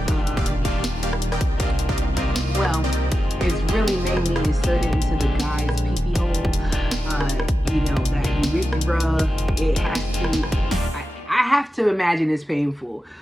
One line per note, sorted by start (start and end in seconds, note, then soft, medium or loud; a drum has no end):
0.00 1.39 D#1 medium
0.06 0.62 D#3 medium
0.06 0.18 D#3 medium
0.06 0.62 G3 medium
0.06 0.18 A#3 medium
0.06 0.63 D4 medium
0.06 0.64 F4 medium
0.06 0.18 G4 medium
0.06 0.18 D5 medium
0.06 0.18 F5 medium
0.06 kick loud
0.06 closed hi-hat medium
0.27 closed hi-hat medium
0.37 0.52 D#3 medium
0.37 0.52 A#3 medium
0.37 0.52 G4 medium
0.37 0.52 D5 medium
0.37 0.52 F5 medium
0.37 kick loud
0.46 closed hi-hat medium
0.63 1.39 D#3 medium
0.63 1.01 D#3 medium
0.63 1.39 G3 medium
0.63 1.01 A#3 medium
0.63 1.40 D4 medium
0.63 1.41 F4 medium
0.63 1.01 G4 medium
0.63 1.01 D5 medium
0.63 1.01 F5 medium
0.63 kick medium
0.63 closed hi-hat medium
0.84 snare loud
0.84 closed hi-hat medium
1.03 1.13 D#3 loud
1.03 1.13 A#3 medium
1.03 1.13 G4 medium
1.03 1.13 D5 medium
1.03 1.13 F5 loud
1.03 closed hi-hat medium
1.13 cross-stick medium
1.22 closed hi-hat medium
1.32 1.58 C4 medium
1.32 1.58 G4 medium
1.32 1.58 A#4 medium
1.32 1.58 D5 medium
1.32 1.58 D#5 medium
1.32 1.58 G5 medium
1.32 cross-stick medium
1.41 3.10 C2 medium
1.41 kick loud
1.41 closed hi-hat medium
1.58 2.14 D#3 medium
1.58 2.14 A#3 medium
1.58 1.70 C4 medium
1.58 2.15 D4 medium
1.58 1.70 G4 medium
1.58 1.70 A#4 medium
1.58 1.70 D5 medium
1.58 1.70 D#5 medium
1.58 1.70 F5 loud
1.58 kick loud
1.58 closed hi-hat medium
1.62 2.16 F4 medium
1.79 closed hi-hat medium
1.89 2.04 C4 medium
1.89 2.04 G4 medium
1.89 2.04 A#4 medium
1.89 2.04 D5 medium
1.89 2.04 D#5 medium
1.89 2.04 F5 medium
1.89 kick loud
1.98 closed hi-hat medium
2.15 3.09 D#3 medium
2.15 3.09 A#3 medium
2.15 2.53 C4 medium
2.15 2.53 G4 medium
2.15 2.53 A#4 medium
2.15 2.53 D5 medium
2.15 2.53 D#5 medium
2.15 2.53 F5 medium
2.15 kick medium
2.15 closed hi-hat medium
2.19 3.11 F4 loud
2.36 snare loud
2.36 closed hi-hat medium
2.55 2.65 C4 medium
2.55 2.65 G4 medium
2.55 2.65 A#4 medium
2.55 2.65 D5 medium
2.55 2.65 D#5 medium
2.55 2.65 F5 loud
2.55 closed hi-hat medium
2.65 cross-stick medium
2.74 closed hi-hat medium
2.84 3.10 C4 medium
2.84 3.10 G4 medium
2.84 3.10 A#4 medium
2.84 3.10 D5 medium
2.84 3.10 D#5 medium
2.84 3.10 G5 medium
2.93 closed hi-hat medium
3.10 4.62 F1 medium
3.10 3.66 D#3 medium
3.10 3.22 F3 medium
3.10 3.66 G#3 medium
3.10 3.22 C4 medium
3.10 3.67 C4 medium
3.10 3.68 F4 medium
3.10 3.22 G4 medium
3.10 3.22 G#4 medium
3.10 3.22 D#5 medium
3.10 kick loud
3.10 closed hi-hat medium
3.31 closed hi-hat medium
3.41 3.56 F3 medium
3.41 3.56 C4 medium
3.41 3.56 G4 medium
3.41 3.56 G#4 medium
3.41 3.56 D#5 medium
3.41 kick loud
3.50 closed hi-hat medium
3.67 4.61 D#3 medium
3.67 4.05 F3 medium
3.67 4.61 G#3 medium
3.67 4.05 C4 medium
3.67 4.62 C4 medium
3.67 4.05 G4 medium
3.67 4.05 G#4 medium
3.67 4.05 D#5 medium
3.67 kick medium
3.67 closed hi-hat medium
3.71 4.63 F4 medium
3.88 snare loud
3.88 closed hi-hat medium
4.07 4.17 F3 medium
4.07 4.17 C4 medium
4.07 4.17 G4 medium
4.07 4.17 G#4 medium
4.07 4.17 D#5 loud
4.07 closed hi-hat medium
4.17 cross-stick medium
4.26 closed hi-hat medium
4.36 4.62 F3 medium
4.36 4.62 C4 medium
4.36 4.62 G4 medium
4.36 4.62 G#4 medium
4.36 4.62 F5 medium
4.36 cross-stick medium
4.45 kick loud
4.45 closed hi-hat medium
4.62 5.95 A#1 medium
4.62 5.17 D3 medium
4.62 5.18 G#3 medium
4.62 5.19 C4 medium
4.62 kick loud
4.62 closed hi-hat medium
4.66 5.19 G4 medium
4.83 closed hi-hat medium
4.93 kick loud
5.02 closed hi-hat medium
5.19 5.94 D3 medium
5.19 5.95 G#3 medium
5.19 5.96 C4 medium
5.19 5.96 G4 medium
5.19 kick medium
5.19 closed hi-hat medium
5.40 snare loud
5.40 closed hi-hat medium
5.59 closed hi-hat medium
5.69 cross-stick medium
5.78 closed hi-hat medium
5.96 7.47 D#1 medium
5.96 closed hi-hat medium
6.13 6.69 D#3 medium
6.13 6.70 G3 medium
6.13 6.71 D4 medium
6.13 6.71 F4 medium
6.13 kick loud
6.13 closed hi-hat medium
6.34 closed hi-hat medium
6.45 kick loud
6.53 closed hi-hat medium
6.70 7.46 D#3 medium
6.70 7.47 G3 medium
6.70 7.48 D4 medium
6.70 kick medium
6.70 closed hi-hat medium
6.74 7.48 F4 medium
6.91 snare loud
6.91 closed hi-hat medium
7.10 closed hi-hat medium
7.21 cross-stick medium
7.29 closed hi-hat medium
7.40 cross-stick medium
7.48 9.18 C2 medium
7.48 kick medium
7.48 closed hi-hat medium
7.65 8.21 D#3 medium
7.65 8.22 A#3 medium
7.65 8.23 D4 medium
7.65 8.23 F4 medium
7.65 kick loud
7.65 closed hi-hat medium
7.86 closed hi-hat medium
7.97 kick loud
8.05 closed hi-hat medium
8.22 9.16 D#3 medium
8.22 9.17 A#3 medium
8.22 9.17 D4 medium
8.22 9.18 F4 medium
8.22 kick medium
8.22 closed hi-hat medium
8.43 snare loud
8.43 closed hi-hat medium
8.62 closed hi-hat medium
8.73 cross-stick medium
8.81 closed hi-hat medium
9.00 closed hi-hat medium
9.17 10.69 F1 medium
9.17 9.73 D#3 medium
9.17 9.74 G#3 medium
9.17 9.74 C4 medium
9.17 9.75 F4 medium
9.17 kick loud
9.17 closed hi-hat medium
9.38 closed hi-hat medium
9.48 kick loud
9.57 closed hi-hat medium
9.75 10.12 D#3 medium
9.75 10.12 G#3 medium
9.75 10.13 C4 medium
9.75 10.13 F4 medium
9.75 kick medium
9.75 closed hi-hat medium
9.86 cross-stick medium
9.95 snare loud
9.95 closed hi-hat medium
10.13 10.50 D#3 medium
10.13 10.50 G#3 medium
10.13 10.50 C4 medium
10.13 10.51 F4 loud
10.13 closed hi-hat medium
10.24 cross-stick medium
10.33 kick medium
10.33 snare medium
10.33 closed hi-hat medium
10.43 cross-stick medium
10.51 10.67 D#3 medium
10.51 10.69 G#3 medium
10.51 10.69 C4 medium
10.51 10.70 F4 medium
10.51 kick loud
10.51 closed hi-hat medium
10.68 10.89 D#1 medium
10.68 10.84 D#3 medium
10.68 10.86 D#3 medium
10.68 10.85 G3 medium
10.68 10.86 A#3 medium
10.68 10.86 G4 medium
10.68 10.86 D5 medium
10.68 10.86 F5 medium
10.68 snare loud
10.68 floor tom loud
10.68 open hi-hat medium
10.72 10.86 D4 medium
10.72 10.87 F4 medium